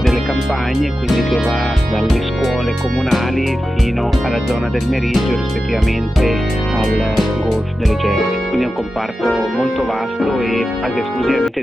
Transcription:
0.05 1.05 C#2 medium
0.05 1.05 C#3 soft
0.05 0.51 G#3 soft
0.05 0.78 C4 medium
0.05 0.78 C#4 medium
0.05 0.51 D#4 soft
0.05 0.52 F4 soft
0.05 0.79 F4 medium
0.05 1.05 G#4 medium
0.05 0.79 G#4 medium
0.05 1.04 C5 medium
0.05 1.06 F5 medium
0.05 kick loud
0.05 closed hi-hat medium
0.41 closed hi-hat soft
0.75 closed hi-hat soft
1.07 1.72 C#2 medium
1.07 2.07 C#3 medium
1.07 2.06 B3 soft
1.07 1.80 B3 soft
1.07 2.06 D#4 soft
1.07 1.80 D#4 soft
1.07 1.16 E4 soft
1.07 2.06 F4 medium
1.07 2.07 G#4 medium
1.07 2.05 A#4 soft
1.07 2.06 C#5 medium
1.07 2.14 D#5 medium
1.07 snare medium
1.07 closed hi-hat medium
1.11 1.81 A#4 medium
1.17 1.84 F4 soft
1.43 closed hi-hat soft
1.77 2.08 F1 medium
1.77 kick medium
1.77 closed hi-hat soft
2.09 3.08 F#1 medium
2.09 2.54 G#3 soft
2.09 2.55 A#3 soft
2.09 2.81 C#4 medium
2.09 3.08 C#4 medium
2.09 2.81 F4 medium
2.09 2.82 F#4 medium
2.09 3.08 A#4 medium
2.09 2.82 A#4 medium
2.09 3.08 C#5 medium
2.09 2.55 F5 medium
2.09 kick loud
2.09 closed hi-hat medium
2.44 closed hi-hat soft
2.77 closed hi-hat soft
3.11 3.75 F1 medium
3.11 3.83 C#4 medium
3.11 3.83 F4 medium
3.11 3.83 F#4 medium
3.11 3.46 C5 medium
3.11 snare loud
3.11 closed hi-hat medium
3.46 3.62 C#5 soft
3.46 3.62 A#5 medium
3.46 closed hi-hat soft
3.63 3.96 A#4 medium
3.63 3.95 F#5 medium
3.79 4.10 C2 medium
3.79 kick medium
3.79 closed hi-hat soft
3.97 4.13 G#4 soft
3.97 4.29 F5 medium
4.12 5.11 C#2 medium
4.12 5.11 C#3 medium
4.12 4.58 F3 medium
4.12 4.84 C#4 medium
4.12 4.58 D#4 medium
4.12 4.20 D#4 soft
4.12 5.11 F4 medium
4.12 4.85 G#4 medium
4.12 5.11 A#4 medium
4.12 4.58 C5 soft
4.12 4.85 C5 medium
4.12 kick medium
4.12 closed hi-hat medium
4.21 4.88 F4 medium
4.47 closed hi-hat soft
4.80 closed hi-hat soft
5.14 5.78 C2 medium
5.14 5.85 C#4 medium
5.14 5.86 F4 soft
5.14 6.13 F4 medium
5.14 6.12 G#4 medium
5.14 5.86 G#4 medium
5.14 5.22 A#4 soft
5.14 snare medium
5.14 closed hi-hat medium
5.18 5.86 C5 medium
5.24 5.90 C5 medium
5.49 closed hi-hat soft
5.82 6.13 G1 medium
5.82 kick medium
5.82 closed hi-hat soft
5.86 6.19 A#4 medium
6.16 7.13 G#1 medium
6.16 7.14 G#2 medium
6.16 7.13 F#3 soft
6.16 7.14 A#3 soft
6.16 7.14 C4 soft
6.16 6.87 D#4 medium
6.16 7.48 D#4 medium
6.16 6.87 F#4 medium
6.16 7.48 F#4 medium
6.16 6.88 G#4 medium
6.16 6.88 C5 medium
6.16 kick medium
6.16 closed hi-hat medium
6.20 7.49 C5 medium
6.50 closed hi-hat soft
6.83 closed hi-hat soft
7.17 7.81 F#1 medium
7.17 7.48 F#3 soft
7.17 7.48 A#3 soft
7.17 7.48 C4 soft
7.17 7.88 D#4 medium
7.17 7.88 F#4 medium
7.17 7.89 G#4 medium
7.17 7.24 B4 medium
7.17 snare loud
7.17 closed hi-hat medium
7.26 7.92 C5 medium
7.51 closed hi-hat soft
7.85 8.16 F1 medium
7.85 8.83 C#4 medium
7.85 8.83 F4 medium
7.85 8.83 A#4 medium
7.85 8.83 C#5 loud
7.85 kick medium
7.85 closed hi-hat soft
8.17 8.89 F#3 medium
8.17 10.17 F#3 medium
8.17 10.16 A#3 soft
8.17 8.89 F4 medium
8.17 10.16 G#4 medium
8.17 8.89 G#4 medium
8.17 8.25 A4 medium
8.17 10.16 F5 medium
8.25 8.93 A#4 medium
9.19 9.52 A#3 medium
9.19 9.90 F4 medium
9.19 9.91 F#4 soft
9.19 9.91 G#4 medium
9.19 9.52 A#4 medium
9.19 9.91 C5 medium
9.53 9.87 C4 medium
9.53 9.87 C5 medium
9.87 10.21 A#3 medium
9.87 10.21 A#4 medium
10.20 11.18 G#2 medium
10.20 11.48 F#3 medium
10.20 10.89 F#3 medium
10.20 11.48 A#3 medium
10.20 10.91 C#4 medium
10.20 11.48 C#4 medium
10.20 10.92 F#4 medium
10.20 10.89 F#4 medium
10.20 10.92 G#4 medium
10.20 11.48 G#4 medium
10.20 10.92 A#4 medium
10.25 11.20 A#3 medium
10.25 11.20 C#4 medium
10.89 11.22 G#3 medium
10.89 11.22 G#4 medium
11.22 11.48 A#3 medium
11.22 11.29 C4 soft
11.22 11.48 C#4 medium
11.22 11.48 F#4 soft
11.22 11.48 F#4 medium
11.22 11.48 G#4 soft
11.22 11.48 A#4 loud
11.22 11.48 A#4 medium
11.29 11.48 C#4 medium

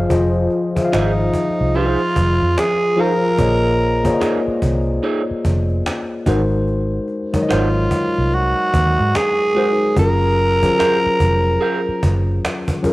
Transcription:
0.00 0.09 F3 medium
0.00 0.10 F4 medium
0.00 0.11 G#4 medium
0.00 0.12 C5 medium
0.00 0.12 D5 medium
0.00 0.12 D#5 medium
0.00 0.12 F5 medium
0.09 0.46 F1 medium
0.09 0.68 F3 medium
0.09 0.68 F4 medium
0.09 0.69 G#4 medium
0.09 0.69 C5 medium
0.09 0.70 D#5 medium
0.09 cajon bass loud
0.34 cajon slap soft
0.50 cajon slap soft
0.75 2.20 F3 medium
0.75 2.20 F4 medium
0.75 2.20 G#4 medium
0.75 2.21 C5 medium
0.75 0.82 E5 medium
0.75 cajon bass medium
0.85 2.24 F5 medium
0.93 1.29 G#1 medium
0.93 1.10 D#4 medium
0.93 1.77 D#4 medium
0.93 1.11 G#4 medium
0.93 1.11 C5 medium
0.93 cajon slap loud
0.93 cajon slap medium
1.34 cajon bass medium
1.56 cajon slap soft
1.61 1.95 C2 medium
1.74 1.99 D#4 medium
1.74 2.60 F4 loud
1.74 2.00 G#4 medium
1.74 2.00 C5 medium
1.74 cajon slap soft
2.16 2.38 F1 medium
2.16 cajon bass medium
2.41 2.56 F2 medium
2.41 cajon slap soft
2.58 3.02 G#4 medium
2.58 cajon slap loud
2.96 3.35 F3 medium
2.96 3.12 D#4 medium
2.96 3.35 F4 medium
2.96 3.36 G#4 medium
2.96 3.12 G#4 medium
2.96 3.36 C5 medium
2.96 3.12 C5 medium
2.96 3.36 F5 medium
2.96 cajon slap soft
3.01 4.64 A#4 loud
3.22 cajon slap soft
3.24 cajon slap soft
3.38 4.10 A#1 loud
3.38 3.97 A#3 medium
3.38 3.97 F4 medium
3.38 3.97 G#4 medium
3.38 3.98 C5 medium
3.38 3.98 C#5 medium
3.38 3.98 D#5 medium
3.38 cajon bass medium
3.79 cajon slap soft
4.04 5.48 A#3 medium
4.04 5.49 F4 medium
4.04 5.49 G#4 medium
4.04 5.49 C5 medium
4.04 5.49 C#5 medium
4.04 4.11 D5 medium
4.04 cajon bass medium
4.13 5.53 D#5 medium
4.21 4.39 D#4 medium
4.21 4.39 G#4 medium
4.21 4.40 C#5 medium
4.21 cajon slap medium
4.48 muted fingered electric bass stroke soft
4.62 4.98 C2 medium
4.62 cajon bass medium
4.85 cajon slap soft
5.03 5.21 D#4 medium
5.03 5.21 G#4 medium
5.03 5.22 C#5 medium
5.03 cajon slap soft
5.31 muted fingered electric bass stroke soft
5.45 5.80 F1 medium
5.45 cajon bass medium
5.69 cajon slap soft
5.86 cajon slap loud
6.26 6.98 G#1 medium
6.26 7.21 G#3 medium
6.26 6.41 D#4 medium
6.26 7.21 D#4 medium
6.26 6.41 F#4 medium
6.26 7.21 F#4 medium
6.26 7.22 A#4 medium
6.26 6.41 C5 medium
6.26 7.22 C5 loud
6.26 cajon bass medium
6.50 cajon slap soft
6.52 cajon slap soft
6.67 cajon slap soft
6.92 cajon slap soft
7.08 cajon slap soft
7.33 8.78 F#3 medium
7.33 8.77 G#3 medium
7.33 8.78 D#4 medium
7.33 8.78 A#4 medium
7.33 7.40 C#5 medium
7.33 cajon bass medium
7.43 8.82 D#5 medium
7.49 7.87 G#1 medium
7.49 7.67 D#4 medium
7.49 8.36 F4 medium
7.49 7.68 F#4 medium
7.49 7.68 C5 medium
7.49 cajon slap loud
7.49 cajon slap medium
7.91 cajon bass medium
8.14 cajon slap soft
8.18 8.53 C2 medium
8.32 9.18 F#4 loud
8.32 cajon slap soft
8.74 8.96 D#2 medium
8.74 cajon bass medium
8.97 9.13 G#2 loud
8.97 cajon slap soft
9.15 9.98 G#4 medium
9.15 cajon slap loud
9.15 cajon slap medium
9.54 9.93 G#3 medium
9.54 9.70 D#4 medium
9.54 9.93 D#4 medium
9.54 9.70 F#4 medium
9.54 9.94 F#4 medium
9.54 9.94 A#4 medium
9.54 9.70 C5 medium
9.54 cajon slap soft
9.58 9.94 C5 medium
9.80 cajon slap soft
9.81 cajon slap soft
9.96 10.68 F#1 loud
9.96 10.55 F#3 medium
9.96 10.55 C#4 medium
9.96 10.55 F4 medium
9.96 10.56 G#4 medium
9.96 10.56 A#4 medium
9.96 12.40 A#4 loud
9.96 cajon bass loud
10.21 cajon slap soft
10.37 cajon slap soft
10.62 12.06 F#3 medium
10.62 12.06 C#4 medium
10.62 12.07 F4 medium
10.62 12.07 G#4 medium
10.62 12.08 C5 medium
10.62 cajon bass medium
10.78 10.96 G#4 medium
10.78 10.97 A#4 loud
10.78 10.97 F5 medium
10.78 cajon slap loud
10.78 cajon slap medium
11.05 muted fingered electric bass stroke soft
11.05 cajon slap soft
11.20 11.56 F1 medium
11.20 cajon bass medium
11.43 cajon slap soft
11.61 11.79 G#4 medium
11.61 11.79 A#4 medium
11.61 11.79 F5 medium
11.61 cajon slap soft
11.86 muted fingered electric bass stroke soft
11.86 cajon slap soft
12.03 12.39 F#1 medium
12.03 cajon bass medium
12.27 cajon slap soft
12.45 cajon slap loud
12.45 cajon slap medium
12.68 cajon bass loud
12.83 12.93 F#3 medium
12.83 12.93 C#4 medium
12.83 12.93 F4 medium
12.83 12.93 G#4 medium
12.83 12.93 A#4 medium
12.83 cajon bass medium

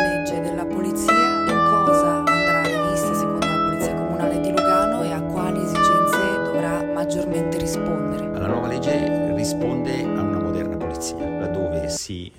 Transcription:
0.00 1.47 E2 medium
0.00 0.30 E3 medium
0.00 0.70 G#3 medium
0.00 1.50 D4 medium
0.00 1.08 G#5 loud
0.30 1.89 E3 medium
0.70 1.89 G#3 medium
1.08 1.48 E5 medium
1.47 3.80 E2 medium
1.47 2.28 D5 medium
1.86 4.21 D4 medium
2.27 2.62 E5 medium
2.64 4.98 E3 medium
2.64 3.42 D5 medium
3.03 5.36 G#3 medium
3.42 4.56 E5 medium
3.81 6.14 E2 medium
4.22 6.17 D4 medium
4.57 5.75 E5 medium
4.98 6.57 E3 medium
5.37 6.57 G#3 medium
5.75 6.12 D5 medium
6.13 8.48 E2 medium
6.13 8.42 B4 medium
6.54 8.85 D4 medium
7.31 9.60 E3 medium
7.73 10.03 G#3 medium
8.48 10.79 E2 medium
8.86 10.75 D4 medium
9.61 11.23 E3 medium
10.04 10.76 G#3 medium
10.80 11.97 E2 medium
11.20 11.97 D4 medium

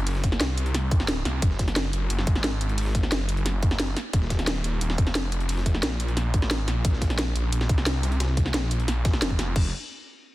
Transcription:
0.00 0.39 F#1 loud
0.07 closed hi-hat loud
0.07 open hi-hat medium
0.15 snare soft
0.24 kick medium
0.24 closed hi-hat medium
0.32 snare soft
0.41 1.24 C2 loud
0.41 snare loud
0.41 closed hi-hat medium
0.41 closed hi-hat loud
0.57 closed hi-hat medium
0.66 closed hi-hat soft
0.74 snare medium
0.74 closed hi-hat loud
0.91 kick loud
0.91 closed hi-hat medium
1.00 snare medium
1.00 snare soft
1.08 snare loud
1.08 closed hi-hat loud
1.08 closed hi-hat medium
1.25 1.41 C2 loud
1.25 snare medium
1.25 closed hi-hat medium
1.42 1.92 F#1 loud
1.42 kick loud
1.42 closed hi-hat medium
1.51 snare soft
1.59 kick medium
1.59 snare medium
1.59 closed hi-hat medium
1.68 snare soft
1.68 closed hi-hat soft
1.76 snare loud
1.76 closed hi-hat medium
1.85 snare soft
1.93 2.09 F#1 loud
1.93 closed hi-hat medium
2.10 2.26 F#1 medium
2.10 closed hi-hat medium
2.19 snare medium
2.19 snare soft
2.27 3.10 G#1 loud
2.27 kick loud
2.27 closed hi-hat medium
2.36 snare soft
2.44 snare loud
2.44 closed hi-hat medium
2.61 closed hi-hat medium
2.69 closed hi-hat soft
2.78 closed hi-hat medium
2.78 open hi-hat medium
2.86 snare soft
2.95 kick medium
2.95 closed hi-hat medium
3.03 snare soft
3.12 3.95 F#1 loud
3.12 snare loud
3.12 closed hi-hat medium
3.29 closed hi-hat medium
3.37 closed hi-hat soft
3.46 snare medium
3.46 closed hi-hat medium
3.63 kick loud
3.63 closed hi-hat medium
3.71 snare medium
3.71 snare soft
3.80 snare loud
3.80 closed hi-hat medium
3.88 snare soft
3.96 snare soft
3.96 closed hi-hat medium
4.13 4.63 D#1 loud
4.13 kick loud
4.13 closed hi-hat medium
4.22 snare soft
4.30 kick medium
4.30 snare medium
4.30 closed hi-hat medium
4.39 snare soft
4.39 closed hi-hat soft
4.47 snare loud
4.47 closed hi-hat medium
4.56 snare soft
4.64 4.80 D#1 loud
4.64 closed hi-hat medium
4.81 4.97 D#1 medium
4.81 closed hi-hat medium
4.90 snare medium
4.90 snare soft
4.98 5.82 F1 loud
4.98 kick loud
4.98 closed hi-hat medium
5.07 snare soft
5.15 snare loud
5.15 closed hi-hat medium
5.32 closed hi-hat medium
5.41 closed hi-hat soft
5.49 closed hi-hat medium
5.49 open hi-hat medium
5.58 snare soft
5.66 kick medium
5.66 closed hi-hat medium
5.75 snare soft
5.83 6.42 A#1 loud
5.83 snare loud
5.83 closed hi-hat medium
6.00 closed hi-hat medium
6.08 closed hi-hat soft
6.17 snare medium
6.17 closed hi-hat medium
6.34 kick loud
6.34 closed hi-hat medium
6.42 6.66 A1 loud
6.42 snare medium
6.42 snare soft
6.51 snare loud
6.51 closed hi-hat medium
6.51 closed hi-hat loud
6.68 6.83 A#1 loud
6.68 snare soft
6.68 closed hi-hat medium
6.85 7.34 A#1 loud
6.85 kick loud
6.85 closed hi-hat medium
6.85 closed hi-hat loud
6.93 snare soft
7.02 kick medium
7.02 snare medium
7.02 closed hi-hat medium
7.10 snare soft
7.10 closed hi-hat soft
7.19 snare loud
7.19 closed hi-hat medium
7.27 snare soft
7.35 7.51 A#1 loud
7.35 closed hi-hat medium
7.52 7.68 A#1 loud
7.52 closed hi-hat medium
7.61 snare medium
7.61 snare soft
7.69 8.53 C2 loud
7.69 kick loud
7.69 closed hi-hat medium
7.78 snare soft
7.86 snare loud
7.86 closed hi-hat medium
7.86 closed hi-hat loud
8.03 snare soft
8.03 closed hi-hat medium
8.12 closed hi-hat soft
8.20 snare loud
8.20 closed hi-hat loud
8.20 closed hi-hat medium
8.29 snare soft
8.37 kick medium
8.37 closed hi-hat medium
8.46 snare soft
8.54 8.87 A#1 loud
8.54 snare loud
8.54 closed hi-hat loud
8.54 closed hi-hat medium
8.71 closed hi-hat medium
8.80 closed hi-hat soft
8.88 9.21 A#1 loud
8.88 snare medium
8.88 closed hi-hat loud
8.88 closed hi-hat medium
9.05 kick loud
9.05 snare loud
9.05 closed hi-hat medium
9.13 snare medium
9.13 snare soft
9.22 9.54 F1 medium
9.22 snare loud
9.22 closed hi-hat loud
9.22 closed hi-hat medium
9.30 kick medium
9.39 snare loud
9.39 snare soft
9.39 closed hi-hat medium
9.56 9.72 F1 loud
9.56 kick loud
9.56 crash medium

